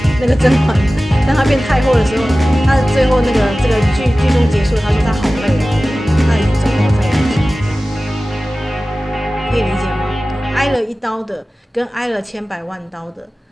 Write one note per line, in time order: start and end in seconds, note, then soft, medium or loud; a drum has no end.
0.00 7.56 G#3 medium
0.00 7.56 D#4 medium
0.04 0.12 G#1 loud
0.04 0.16 G#3 medium
0.04 7.56 G#4 medium
0.04 3.81 C5 medium
0.04 kick loud
0.04 ride medium
0.04 tambourine soft
0.17 tambourine soft
0.28 kick medium
0.28 ride medium
0.40 0.68 D#2 medium
0.40 0.51 G#3 medium
0.40 0.46 C4 medium
0.40 0.46 F#4 medium
0.40 0.46 G#4 medium
0.40 tambourine medium
0.52 0.63 D#4 medium
0.52 snare loud
0.52 clap loud
0.52 ride medium
0.52 tambourine medium
0.64 snare soft
0.64 tambourine soft
0.75 0.98 G#1 medium
0.75 0.86 G#3 medium
0.75 kick loud
0.75 ride medium
0.88 tambourine medium
0.99 1.09 G#1 soft
0.99 1.11 D#4 medium
0.99 ride medium
0.99 tambourine medium
1.11 1.34 G#1 medium
1.11 1.21 G#3 medium
1.11 1.17 C4 medium
1.11 1.17 F#4 medium
1.11 1.17 G#4 loud
1.11 kick loud
1.11 tambourine soft
1.22 ride medium
1.34 1.44 G#1 soft
1.34 snare medium
1.34 tambourine medium
1.46 1.54 G#1 medium
1.46 snare loud
1.46 clap loud
1.46 ride medium
1.46 tambourine soft
1.58 1.69 G#3 loud
1.58 snare medium
1.58 tambourine soft
1.70 1.85 G#1 medium
1.70 ride medium
1.82 1.88 C4 medium
1.82 2.05 C4 medium
1.82 1.88 F#4 medium
1.82 1.88 G#4 medium
1.82 tambourine medium
1.93 2.01 G#1 loud
1.93 kick loud
1.93 ride medium
1.93 tambourine soft
2.06 2.16 G#3 medium
2.06 snare medium
2.06 tambourine soft
2.17 2.52 F#3 medium
2.17 snare loud
2.17 ride medium
2.29 2.57 D#2 medium
2.29 3.56 C4 medium
2.29 3.56 F#4 medium
2.29 3.56 G#4 loud
2.29 snare loud
2.29 ride medium
2.29 tambourine medium
2.41 snare loud
2.41 clap loud
2.41 ride medium
2.41 tambourine medium
2.53 2.64 C4 medium
2.53 snare loud
2.53 ride medium
2.53 tambourine soft
2.64 2.93 G#1 medium
2.64 kick loud
2.64 ride medium
2.77 tambourine medium
2.88 2.99 G#3 medium
2.88 ride medium
2.88 tambourine medium
3.00 3.24 G#1 medium
3.00 3.07 C#4 loud
3.00 snare soft
3.00 tambourine soft
3.11 ride medium
3.24 3.34 G#3 medium
3.24 snare soft
3.24 tambourine medium
3.35 3.43 G#1 medium
3.35 3.47 F#3 medium
3.35 snare loud
3.35 clap loud
3.35 ride medium
3.35 tambourine medium
3.47 3.58 C4 medium
3.47 tambourine soft
3.58 3.74 G#1 loud
3.58 4.15 C4 medium
3.58 3.70 C#4 medium
3.58 4.15 F#4 medium
3.58 4.15 G#4 loud
3.58 ride medium
3.71 3.81 G#3 loud
3.71 ride soft
3.71 tambourine medium
3.82 3.90 G#1 loud
3.82 3.93 G#3 medium
3.82 7.59 A#4 medium
3.82 kick loud
3.82 ride medium
3.82 tambourine soft
3.95 tambourine soft
4.06 kick medium
4.06 ride medium
4.18 4.46 D#2 medium
4.18 4.29 G#3 medium
4.18 4.24 C4 medium
4.18 4.24 F#4 medium
4.18 4.24 G#4 loud
4.18 tambourine medium
4.30 4.41 D#4 medium
4.30 snare loud
4.30 clap loud
4.30 ride medium
4.30 tambourine medium
4.42 snare soft
4.42 tambourine soft
4.53 4.77 G#1 medium
4.53 4.64 G#3 medium
4.53 kick loud
4.53 ride medium
4.66 tambourine medium
4.77 4.87 G#1 soft
4.77 4.89 D#4 medium
4.77 ride medium
4.77 tambourine medium
4.89 5.13 G#1 medium
4.89 4.99 G#3 medium
4.89 4.95 C4 medium
4.89 4.95 F#4 medium
4.89 4.95 G#4 loud
4.89 kick loud
4.89 tambourine soft
5.00 ride medium
5.13 5.22 G#1 soft
5.13 snare medium
5.13 tambourine medium
5.24 5.32 G#1 medium
5.24 snare loud
5.24 clap loud
5.24 ride medium
5.24 tambourine medium
5.36 5.47 G#3 loud
5.36 snare medium
5.36 tambourine soft
5.48 5.63 G#1 medium
5.48 snare loud
5.48 ride medium
5.60 5.66 C4 medium
5.60 5.83 C4 medium
5.60 5.66 F#4 medium
5.60 5.66 G#4 medium
5.60 snare soft
5.60 tambourine medium
5.71 5.79 G#1 loud
5.71 ride medium
5.71 tambourine medium
5.84 5.94 G#3 medium
5.84 snare loud
5.84 ride medium
5.84 tambourine soft
5.95 6.30 F#3 medium
5.95 snare soft
6.07 6.35 D#2 medium
6.07 7.34 C4 medium
6.07 7.34 F#4 medium
6.07 7.34 G#4 loud
6.07 ride medium
6.07 tambourine medium
6.18 snare loud
6.18 clap loud
6.18 ride medium
6.18 tambourine medium
6.31 6.42 C4 medium
6.31 snare medium
6.31 tambourine soft
6.42 6.71 G#1 medium
6.42 ride medium
6.55 tambourine medium
6.66 6.77 G#3 medium
6.66 snare loud
6.66 ride medium
6.66 tambourine medium
6.78 7.02 G#2 loud
6.78 6.85 C#4 loud
6.78 snare soft
6.78 tambourine soft
6.89 kick medium
6.89 ride medium
7.02 7.11 D#2 soft
7.02 7.12 G#3 medium
7.02 tambourine medium
7.13 7.21 D#2 loud
7.13 7.25 F#3 medium
7.13 snare medium
7.13 clap loud
7.13 ride medium
7.13 tambourine medium
7.19 snare medium
7.19 ride medium
7.25 7.36 C4 medium
7.25 snare medium
7.25 ride medium
7.25 tambourine soft
7.31 snare medium
7.31 ride medium
7.37 7.52 G#1 loud
7.37 7.48 C#4 medium
7.37 kick medium
7.37 ride medium
7.49 7.59 G#3 loud
7.49 tambourine medium
7.60 9.47 G#1 medium
7.60 7.71 G#3 medium
7.60 10.76 C4 medium
7.60 10.76 F#4 medium
7.60 10.76 G#4 medium
7.60 10.76 C5 medium
7.60 10.76 D#5 medium
7.60 10.76 G#5 medium
7.60 downlifter medium
7.96 8.06 G#3 medium
8.08 8.19 D#4 medium
8.32 8.42 G#3 medium
8.55 8.67 D#4 medium
8.68 8.78 G#3 medium
9.14 9.25 G#3 medium
9.38 9.60 C4 medium
9.49 10.76 G#1 medium
9.62 9.72 G#3 medium
9.73 10.08 F#3 medium
10.09 10.20 C4 medium
10.44 10.55 G#3 medium
10.56 10.62 C#4 medium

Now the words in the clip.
那个甄嬛，当她变太后的时候，她最后那个这个剧剧中结束，她说她好累哦，对不对？啊，她已经走过这个旅程了，这样子。可以理解吗？啊，挨了一刀的跟挨了千百万刀的，